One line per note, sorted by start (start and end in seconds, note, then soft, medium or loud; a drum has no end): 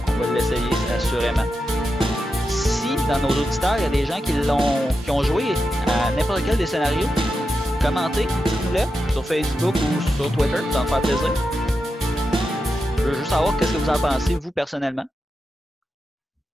0.00 10.35 F4 medium
0.07 0.20 A#1 loud
0.07 0.52 A#2 medium
0.07 5.19 D3 medium
0.07 0.52 F3 medium
0.07 5.19 A#3 medium
0.07 0.52 A#3 medium
0.07 0.52 D4 medium
0.07 0.52 A4 medium
0.07 0.73 A4 loud
0.07 7.77 A5 medium
0.07 kick loud
0.07 closed hi-hat medium
0.07 shaker medium
0.23 closed hi-hat soft
0.23 shaker soft
0.39 0.52 A#1 loud
0.39 closed hi-hat medium
0.39 shaker medium
0.55 0.68 F1 medium
0.55 0.65 A#2 medium
0.55 0.65 F3 medium
0.55 0.65 A#3 medium
0.55 0.65 D4 medium
0.55 0.65 A4 medium
0.55 closed hi-hat medium
0.55 shaker soft
0.71 0.84 A#1 loud
0.71 1.05 C5 loud
0.71 snare loud
0.71 closed hi-hat medium
0.71 shaker medium
0.87 1.00 A#1 medium
0.87 closed hi-hat soft
0.87 shaker soft
1.04 1.16 A#1 medium
1.04 1.70 A#4 loud
1.04 kick medium
1.04 closed hi-hat medium
1.04 shaker medium
1.20 1.32 A#1 medium
1.20 1.35 A#2 medium
1.20 1.35 F3 medium
1.20 1.35 A#3 medium
1.20 1.35 D4 medium
1.20 1.35 A4 loud
1.20 closed hi-hat medium
1.20 shaker soft
1.36 1.48 A#1 loud
1.36 kick loud
1.36 closed hi-hat medium
1.36 shaker medium
1.52 closed hi-hat soft
1.52 shaker soft
1.68 1.81 A#1 loud
1.68 2.13 A#2 medium
1.68 2.13 F3 medium
1.68 2.13 A#3 medium
1.68 2.13 D4 medium
1.68 2.13 A4 medium
1.68 2.00 A4 loud
1.68 closed hi-hat medium
1.68 shaker medium
1.84 1.97 A#1 medium
1.84 closed hi-hat medium
1.84 shaker soft
2.00 2.13 A#1 loud
2.00 2.61 G4 loud
2.00 snare loud
2.00 closed hi-hat medium
2.00 shaker medium
2.16 2.26 A#2 medium
2.16 2.26 F3 medium
2.16 2.26 A#3 medium
2.16 2.26 D4 medium
2.16 2.26 A4 medium
2.16 closed hi-hat soft
2.16 shaker soft
2.33 2.45 A#1 medium
2.33 open hi-hat medium
2.33 shaker medium
2.48 2.61 A#1 medium
2.48 closed hi-hat medium
2.48 shaker soft
2.64 2.78 A#1 loud
2.64 3.10 A#2 medium
2.64 3.10 F3 medium
2.64 3.10 A#3 medium
2.64 3.10 D4 medium
2.64 4.55 A4 loud
2.64 3.10 A4 medium
2.64 kick loud
2.64 closed hi-hat medium
2.64 shaker medium
2.81 closed hi-hat soft
2.81 shaker soft
2.97 3.10 A#1 loud
2.97 closed hi-hat loud
2.97 shaker medium
3.13 3.26 F1 medium
3.13 3.23 A#2 medium
3.13 3.23 F3 medium
3.13 3.23 A#3 medium
3.13 3.23 D4 medium
3.13 3.23 A4 medium
3.13 closed hi-hat medium
3.13 shaker medium
3.29 3.42 A#1 loud
3.29 snare loud
3.29 closed hi-hat medium
3.29 shaker medium
3.46 3.58 A#1 medium
3.46 closed hi-hat soft
3.46 shaker soft
3.62 3.74 A#1 loud
3.62 closed hi-hat loud
3.62 shaker medium
3.78 3.90 A#1 medium
3.78 3.93 A#2 medium
3.78 3.93 F3 medium
3.78 3.93 A#3 medium
3.78 3.93 D4 medium
3.78 3.93 A4 loud
3.78 closed hi-hat medium
3.78 shaker soft
3.94 4.07 A#1 loud
3.94 kick loud
3.94 closed hi-hat medium
3.94 shaker medium
4.10 closed hi-hat soft
4.10 shaker soft
4.26 4.39 A#1 medium
4.26 4.71 A#2 medium
4.26 4.71 F3 medium
4.26 4.71 A#3 medium
4.26 4.71 D4 medium
4.26 4.71 A4 medium
4.26 closed hi-hat medium
4.26 shaker medium
4.42 4.55 A#1 medium
4.42 closed hi-hat medium
4.42 shaker medium
4.59 4.71 A#1 loud
4.59 snare loud
4.59 closed hi-hat medium
4.59 shaker medium
4.75 4.84 A#2 medium
4.75 4.84 F3 medium
4.75 4.84 A#3 medium
4.75 4.84 D4 medium
4.75 4.84 A4 medium
4.75 closed hi-hat soft
4.75 shaker soft
4.90 5.03 A#1 medium
4.90 kick medium
4.90 open hi-hat medium
4.90 shaker medium
5.07 5.19 A#1 medium
5.07 closed hi-hat medium
5.07 shaker medium
5.23 5.36 A#1 loud
5.23 5.68 A#2 medium
5.23 14.40 D3 medium
5.23 5.68 F3 medium
5.23 5.68 C4 medium
5.23 10.35 C4 medium
5.23 5.68 D4 medium
5.23 5.68 A4 loud
5.23 5.89 A4 loud
5.23 kick loud
5.23 closed hi-hat medium
5.23 shaker medium
5.39 closed hi-hat soft
5.39 shaker soft
5.55 5.68 A#1 loud
5.55 closed hi-hat loud
5.55 shaker medium
5.71 5.84 A#1 medium
5.71 5.81 A#2 medium
5.71 5.81 F3 medium
5.71 5.81 C4 medium
5.71 5.81 D4 medium
5.71 5.81 A4 medium
5.71 closed hi-hat medium
5.71 shaker soft
5.87 6.00 A#1 loud
5.87 6.20 C5 loud
5.87 snare loud
5.87 closed hi-hat medium
5.87 shaker medium
6.04 6.16 A#1 medium
6.04 closed hi-hat soft
6.04 shaker soft
6.20 6.32 A#1 medium
6.20 9.71 A4 loud
6.20 kick medium
6.20 closed hi-hat loud
6.20 shaker medium
6.36 6.49 A#1 medium
6.36 6.51 A#2 medium
6.36 6.51 F3 medium
6.36 6.51 C4 medium
6.36 6.51 D4 medium
6.36 6.51 A4 loud
6.36 closed hi-hat medium
6.36 shaker soft
6.52 6.65 A#1 loud
6.52 kick loud
6.52 closed hi-hat medium
6.52 shaker medium
6.68 closed hi-hat soft
6.68 shaker soft
6.85 6.97 A#1 loud
6.85 7.29 A#2 medium
6.85 7.29 F3 medium
6.85 7.29 C4 medium
6.85 7.29 D4 medium
6.85 7.29 A4 medium
6.85 closed hi-hat medium
6.85 shaker medium
7.01 7.13 A#1 medium
7.01 closed hi-hat medium
7.01 shaker soft
7.16 7.29 A#1 loud
7.16 snare loud
7.16 closed hi-hat medium
7.16 shaker medium
7.33 7.42 A#2 medium
7.33 7.42 F3 medium
7.33 7.42 C4 medium
7.33 7.42 D4 medium
7.33 7.42 A4 medium
7.33 closed hi-hat soft
7.33 shaker soft
7.48 7.61 A#1 loud
7.48 open hi-hat medium
7.48 shaker medium
7.65 7.77 A#1 medium
7.65 closed hi-hat medium
7.65 shaker medium
7.81 7.93 A#1 loud
7.81 8.26 A#2 medium
7.81 8.26 F3 medium
7.81 8.26 C4 medium
7.81 8.26 D4 medium
7.81 10.37 G4 medium
7.81 8.26 A4 loud
7.81 kick loud
7.81 closed hi-hat medium
7.81 shaker medium
7.97 closed hi-hat soft
7.97 shaker soft
8.13 8.26 A#1 loud
8.13 closed hi-hat loud
8.13 shaker medium
8.29 8.42 A#1 medium
8.29 8.39 A#2 medium
8.29 8.39 F3 medium
8.29 8.39 C4 medium
8.29 8.39 D4 medium
8.29 8.39 A4 medium
8.29 closed hi-hat medium
8.29 shaker medium
8.46 8.58 A#1 loud
8.46 snare loud
8.46 closed hi-hat medium
8.46 shaker medium
8.61 8.74 A#1 medium
8.61 closed hi-hat soft
8.61 shaker soft
8.78 8.90 A#1 medium
8.78 kick medium
8.78 closed hi-hat loud
8.78 shaker medium
8.94 9.06 A#1 medium
8.94 9.09 A#2 medium
8.94 9.09 F3 medium
8.94 9.09 C4 medium
8.94 9.09 D4 medium
8.94 9.09 A4 loud
8.94 closed hi-hat medium
8.94 shaker soft
9.09 9.22 A#1 loud
9.09 kick loud
9.09 closed hi-hat medium
9.09 shaker medium
9.26 closed hi-hat soft
9.26 shaker soft
9.43 9.55 A#1 loud
9.43 9.87 A#2 medium
9.43 9.87 F3 medium
9.43 9.87 C4 medium
9.43 9.87 D4 medium
9.43 9.87 A4 medium
9.43 closed hi-hat medium
9.43 shaker medium
9.59 9.71 A#2 medium
9.59 closed hi-hat medium
9.59 shaker soft
9.75 9.87 A#1 loud
9.75 snare loud
9.75 closed hi-hat medium
9.75 shaker medium
9.90 10.00 A#2 medium
9.90 10.00 F3 medium
9.90 10.00 C4 medium
9.90 10.00 D4 medium
9.90 10.00 A4 medium
9.90 closed hi-hat soft
9.90 high tom medium
9.90 shaker soft
10.07 10.20 A#1 loud
10.07 kick loud
10.07 open hi-hat medium
10.07 mid tom medium
10.07 shaker medium
10.23 10.36 A#2 medium
10.23 closed hi-hat medium
10.23 mid tom medium
10.23 shaker soft
10.39 10.52 A#1 loud
10.39 10.84 A#2 medium
10.39 10.84 F3 medium
10.39 10.84 A#3 medium
10.39 14.40 A#3 medium
10.39 10.84 D4 medium
10.39 14.40 F4 medium
10.39 11.00 A4 loud
10.39 10.84 A4 medium
10.39 14.40 A5 medium
10.39 kick loud
10.39 closed hi-hat medium
10.39 crash medium
10.39 shaker medium
10.56 closed hi-hat soft
10.56 shaker soft
10.71 10.84 A#1 loud
10.71 closed hi-hat loud
10.71 shaker medium
10.87 11.00 F1 medium
10.87 10.97 A#2 medium
10.87 10.97 F3 medium
10.87 10.97 A#3 medium
10.87 10.97 D4 medium
10.87 10.97 A4 medium
10.87 closed hi-hat medium
10.87 shaker medium
11.03 11.16 A#1 loud
11.03 11.38 C5 loud
11.03 snare loud
11.03 closed hi-hat medium
11.03 shaker medium
11.19 11.32 A#1 medium
11.19 closed hi-hat soft
11.19 shaker soft
11.35 11.48 A#1 loud
11.35 12.03 A#4 loud
11.35 kick medium
11.35 closed hi-hat medium
11.35 shaker medium
11.51 11.65 A#1 medium
11.51 11.67 A#2 loud
11.51 11.67 F3 medium
11.51 11.67 A#3 medium
11.51 11.67 D4 medium
11.51 11.67 A4 loud
11.51 closed hi-hat medium
11.51 shaker soft
11.68 11.81 A#1 loud
11.68 kick loud
11.68 closed hi-hat medium
11.68 shaker medium
11.84 closed hi-hat soft
11.84 shaker soft
12.01 12.13 A#1 loud
12.01 12.45 A#2 medium
12.01 12.45 F3 medium
12.01 12.45 A#3 medium
12.01 12.45 D4 medium
12.01 12.45 A4 medium
12.01 12.33 A4 loud
12.01 closed hi-hat loud
12.01 shaker medium
12.17 12.29 A#1 medium
12.17 closed hi-hat medium
12.17 shaker soft
12.33 12.45 A#1 loud
12.33 12.94 G4 loud
12.33 snare loud
12.33 closed hi-hat medium
12.33 shaker medium
12.49 12.59 A#2 medium
12.49 12.59 F3 medium
12.49 12.59 A#3 medium
12.49 12.59 D4 medium
12.49 12.59 A4 medium
12.49 closed hi-hat soft
12.49 shaker soft
12.65 12.77 A#1 medium
12.65 open hi-hat medium
12.65 shaker medium
12.81 12.94 A#1 medium
12.81 closed hi-hat medium
12.81 shaker soft
12.97 13.10 A#1 loud
12.97 13.42 A#2 medium
12.97 13.42 F3 medium
12.97 13.42 A#3 medium
12.97 13.42 D4 medium
12.97 13.42 A4 loud
12.97 14.40 A4 loud
12.97 kick loud
12.97 closed hi-hat medium
12.97 shaker medium
13.13 closed hi-hat soft
13.13 shaker soft
13.30 13.42 A#1 loud
13.30 closed hi-hat loud
13.30 shaker medium
13.46 13.58 F1 medium
13.46 13.55 A#2 medium
13.46 13.55 F3 medium
13.46 13.55 A#3 medium
13.46 13.55 D4 medium
13.46 13.55 A4 medium
13.46 closed hi-hat medium
13.46 shaker soft
13.62 13.74 A#1 loud
13.62 snare loud
13.62 closed hi-hat medium
13.62 shaker medium
13.78 13.90 A#1 medium
13.78 closed hi-hat soft
13.78 shaker soft
13.94 14.06 A#1 medium
13.94 closed hi-hat loud
13.94 shaker medium
14.10 14.23 A#1 medium
14.10 14.26 A#2 medium
14.10 14.26 F3 medium
14.10 14.26 A#3 medium
14.10 14.26 D4 medium
14.10 14.26 A4 loud
14.10 closed hi-hat medium
14.10 shaker soft
14.26 14.39 A#1 loud
14.26 kick loud
14.26 closed hi-hat medium
14.26 shaker medium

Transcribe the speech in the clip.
On va l'essayer assurément. Si dans nos auditeurs, il y a des gens qui l'ont qui ont joué à n'importe quel des scénarios, commentez, dites-nous-le sur Facebook ou sur Twitter, ça va me faire plaisir. Je veux juste savoir qu'est-ce que vous en pensez, vous, personnellement.